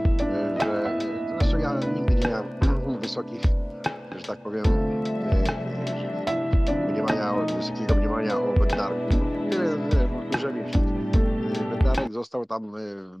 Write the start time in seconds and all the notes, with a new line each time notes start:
Already playing: A2 G3 A3 D4 E4 A4 E5
0.05 kick
0.19 D4 D5, closed hi-hat
0.56 D#5 E5, closed hi-hat
0.62 E4, cross-stick
0.85 E4 E5
1.00 closed hi-hat
1.40 C3 A3 D4 E4 D5, kick, closed hi-hat
1.82 B3 B4, closed hi-hat
2.08 kick
2.22 B3 B4, cross-stick, closed hi-hat
2.62 kick, closed hi-hat
3.04 closed hi-hat
3.43 kick, closed hi-hat
3.84 cross-stick, closed hi-hat
4.12 cross-stick
4.24 closed hi-hat
4.64 C3 D3 F3 G3 A3 C4 D4 F4 A4 E5, kick, closed hi-hat
5.05 closed hi-hat
5.32 kick
5.45 cross-stick, closed hi-hat
5.87 closed hi-hat
6.27 E4 E5, closed hi-hat
6.53 kick
6.67 D3 C4 D4 F4 D5, closed hi-hat
7.08 B2 A3 C#4 D#4 D#5, cross-stick, closed hi-hat
7.34 D#4 D#5
7.48 closed hi-hat
7.89 G#3 D4 E4 D5, kick, closed hi-hat
8.30 B3 B4, closed hi-hat
8.56 kick
8.70 B3 B4, cross-stick, closed hi-hat
9.10 E3 G#3 D4, kick, closed hi-hat
9.52 closed hi-hat
9.91 kick, closed hi-hat
10.32 cross-stick, closed hi-hat
10.73 A2 G3 A3 D4 G4, kick, closed hi-hat
11.13 A3 A4, kick, closed hi-hat
11.55 closed hi-hat
11.81 kick
11.95 cross-stick, closed hi-hat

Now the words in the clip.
e, że zresztą ja nigdy nie miałem wysokich, że tak powiem, mniemania, wysokiego mniemania o Bednarku. Tyle, tyle po prostu rzemieślnik. Bednarek został tam